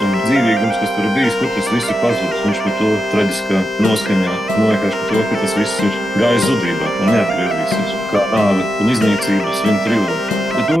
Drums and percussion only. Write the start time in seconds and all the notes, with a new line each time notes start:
3.85 riq
4.50 riq
5.14 riq
5.79 riq
6.43 riq
7.08 riq
7.72 riq
8.16 riq
8.37 riq
9.02 riq
9.66 riq
10.31 riq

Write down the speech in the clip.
un dzīvīgums, kas tur ir bijis, kur tas viss ir pazudis. Viņš par to traģiskā noskaņā noliekāš par to, ka tas viss ir gājis zudībā un neatgriezīsies. Kā nāve un iznīcības viņa triumfu. Bet nu,